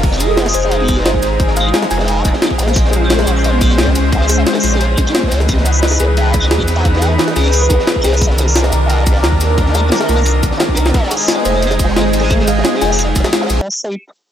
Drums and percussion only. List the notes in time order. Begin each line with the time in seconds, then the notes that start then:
0.03 kick, closed hi-hat, ride, crash
0.12 snare
0.20 closed hi-hat, ride, shaker
0.37 snare, closed hi-hat, ride, shaker
0.45 snare
0.54 closed hi-hat, ride, shaker
0.71 closed hi-hat, ride
0.80 ride
0.89 kick, closed hi-hat, ride, shaker
0.97 snare
1.06 snare, closed hi-hat, ride
1.14 kick, snare
1.23 snare, closed hi-hat, ride, shaker
1.40 kick, closed hi-hat, ride
1.48 snare
1.57 snare, closed hi-hat, ride, shaker
1.74 snare, closed hi-hat, ride, shaker
1.82 snare, ride
1.91 snare, open hi-hat, ride, shaker
2.00 snare
2.08 closed hi-hat, ride
2.25 kick, closed hi-hat, ride, shaker
2.33 snare
2.42 snare, closed hi-hat, ride
2.51 kick
2.59 snare, closed hi-hat, ride, shaker
2.68 snare
2.76 kick, closed hi-hat, ride
2.85 snare
2.93 closed hi-hat, ride, shaker
3.10 snare, closed hi-hat, ride, shaker
3.19 snare
3.27 closed hi-hat, ride, shaker
3.44 closed hi-hat, ride
3.53 ride
3.61 kick, closed hi-hat, ride, shaker
3.70 snare
3.78 snare, closed hi-hat, ride
3.87 kick, snare
3.96 snare, closed hi-hat, ride, shaker
4.12 kick, closed hi-hat, ride
4.21 snare
4.30 snare, closed hi-hat, ride, shaker
4.47 snare, closed hi-hat, ride, shaker
4.55 snare, ride
4.64 snare, open hi-hat, ride, shaker
4.72 snare
4.81 closed hi-hat, ride
4.98 kick, closed hi-hat, ride, shaker
5.07 snare
5.14 snare, closed hi-hat, ride
5.23 kick
5.31 snare, closed hi-hat, ride, shaker
5.40 snare
5.49 kick, closed hi-hat, ride
5.57 snare
5.66 closed hi-hat, ride, shaker
5.83 snare, closed hi-hat, ride, shaker
5.91 snare
6.00 closed hi-hat, ride, shaker
6.17 closed hi-hat, ride
6.25 ride
6.34 kick, closed hi-hat, ride, shaker
6.43 snare
6.51 snare, closed hi-hat, ride
6.60 kick, snare
6.68 snare, closed hi-hat, ride, shaker
6.85 kick, closed hi-hat, ride
6.93 snare
7.02 snare, closed hi-hat, ride, shaker
7.18 snare, closed hi-hat, ride, shaker
7.27 snare, ride
7.36 snare, open hi-hat, ride, shaker
7.45 snare
7.53 closed hi-hat, ride
7.70 kick, closed hi-hat, ride, shaker
7.79 snare
7.87 snare, closed hi-hat, ride
7.96 kick
8.04 snare, closed hi-hat, ride, shaker
8.13 snare
8.21 kick, closed hi-hat, ride
8.30 snare
8.38 closed hi-hat, ride, shaker
8.56 snare, closed hi-hat, ride, shaker
8.64 snare
8.73 closed hi-hat, ride, shaker
8.90 closed hi-hat, ride
8.98 ride
9.06 kick, closed hi-hat, ride, shaker
9.15 snare
9.23 snare, closed hi-hat, ride
9.32 kick, snare
9.41 snare, closed hi-hat, ride, shaker
9.58 kick, closed hi-hat, ride
9.66 snare
9.75 snare, closed hi-hat, ride, shaker
9.92 snare, closed hi-hat, ride, shaker
10.01 snare, ride
10.09 snare, open hi-hat, shaker
10.25 closed hi-hat, ride
10.43 kick, closed hi-hat, ride, shaker
10.51 snare
10.59 snare, closed hi-hat, ride
10.69 kick, snare
10.77 closed hi-hat, ride, shaker
10.86 snare, shaker
10.94 kick, closed hi-hat, ride
11.03 snare
11.11 snare, closed hi-hat, ride, ride bell, shaker
11.28 snare, closed hi-hat, ride
11.37 snare
11.45 closed hi-hat, ride, ride bell, shaker
11.62 closed hi-hat, ride
11.71 snare, ride
11.79 kick, closed hi-hat, ride, ride bell, shaker
11.88 snare
11.96 snare, closed hi-hat, ride
12.05 snare
12.13 snare, closed hi-hat, ride, ride bell, shaker
12.30 kick, closed hi-hat, ride
12.40 snare
12.48 snare, closed hi-hat, ride, ride bell, shaker
12.64 snare, closed hi-hat, ride
12.73 ride
12.82 snare, open hi-hat, ride, ride bell, shaker
12.91 snare
12.99 closed hi-hat, ride
13.16 kick, closed hi-hat, ride, ride bell, shaker
13.24 snare
13.32 snare, closed hi-hat, ride
13.50 snare, closed hi-hat, ride, ride bell, shaker